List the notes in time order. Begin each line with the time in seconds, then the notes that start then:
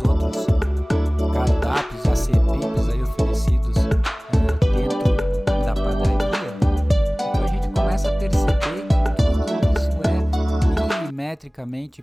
0.04 D2 F#3 A3 D4 E4 F#4 E5 D6, kick, shaker
0.20 shaker
0.33 F#3 D4 E4 A4, closed hi-hat, shaker
0.48 C#2 F#3 A3 D4 E4, kick, shaker
0.62 cross-stick, shaker
0.77 muted steel-string acoustic guitar stroke, shaker
0.90 D2 F#3 A3 D4 E4 A4, cross-stick, closed hi-hat, shaker
1.06 shaker
1.19 F#3 A3 D4 E4, shaker
1.34 shaker
1.47 F#3 D4 E4 A4, kick, closed hi-hat, shaker
1.62 F#3 A3 D4 E4, muted steel-string acoustic guitar stroke, cross-stick, shaker
1.76 cross-stick, clap, shaker
1.91 shaker
2.04 E1 F#3 A3 D4 E4 A4, kick, closed hi-hat, shaker
2.20 shaker
2.33 A1 E3 A3 C#4 E4 A4 C#6, kick, shaker
2.48 shaker
2.61 A3 C#4 E4 A4, closed hi-hat, shaker
2.77 G1 E3 A3 C#4 E4, shaker
2.90 shaker
3.05 muted steel-string acoustic guitar stroke, shaker
3.18 A1 E3 A3 C#4 E4 A4, closed hi-hat, shaker
3.34 shaker
3.47 kick, shaker
3.63 shaker
3.76 E3 A3 C#4 E4 A4, kick, closed hi-hat, shaker
3.91 muted steel-string acoustic guitar stroke, kick, cross-stick, shaker
4.04 clap, shaker
4.20 shaker
4.33 D2 A3 C#4 E4 A4, kick, closed hi-hat, shaker
4.49 cross-stick, shaker
4.62 G1 G3 B3 D4 G4 B4, kick, shaker
4.77 shaker
4.90 B3 D4 G4 B4 D5, closed hi-hat, shaker
5.05 F#1 G3 B3 D4 G4 B4, kick, shaker
5.19 cross-stick, shaker
5.34 muted steel-string acoustic guitar stroke, shaker
5.47 G1 G3 B3 D4 G4 B4 D5, cross-stick, closed hi-hat, shaker
5.63 shaker
5.76 G3 B3 D4 G4 E5, shaker
5.91 muted steel-string acoustic guitar stroke, shaker
6.04 B3 D4 G4 B4, kick, closed hi-hat, shaker
6.19 G3 B3 D4 G4 D5, cross-stick, shaker
6.33 cross-stick, clap, shaker
6.48 shaker
6.61 D2 G3 B3 D4 G4 B4, kick, closed hi-hat, shaker
6.77 shaker
6.90 G1 D5, kick, shaker
7.05 shaker
7.19 B3 D4 G4 B4 F#5, closed hi-hat, shaker
7.34 F#1 G3 B3 D4 G4 G5, shaker
7.47 shaker
7.62 muted steel-string acoustic guitar stroke, shaker
7.76 G1 G3 B3 D4 G4 B4 E5, closed hi-hat, shaker
7.92 shaker
8.05 D5, shaker
8.20 muted steel-string acoustic guitar stroke, shaker
8.33 G3 B3 D4 G4 B4, kick, closed hi-hat, shaker
8.48 D5, kick, cross-stick, shaker
8.61 clap, shaker
8.77 shaker
8.90 A1 B3 D4 G4 B4 E5, kick, closed hi-hat, shaker
9.06 cross-stick, shaker
9.19 D2 F#3 A3 D4 E4 F#4 D5, kick, shaker
9.34 shaker
9.47 F#3 A3 E4 A4 E5, closed hi-hat, shaker
9.62 C#2 A3 D4 E4 F#4 D5, kick, shaker
9.76 cross-stick, shaker
9.91 muted steel-string acoustic guitar stroke, shaker
10.04 D2 F#3 A3 D4 E4 F#4 A4 E5, cross-stick, closed hi-hat, shaker
10.20 shaker
10.33 A3 D4 E4 F#4 F#5, shaker
10.48 muted steel-string acoustic guitar stroke, shaker
10.61 F#3 A3 E4 A4, kick, closed hi-hat, shaker
10.77 A3 D4 E4 F#4 E5, cross-stick, shaker
10.90 cross-stick, clap, shaker
11.05 shaker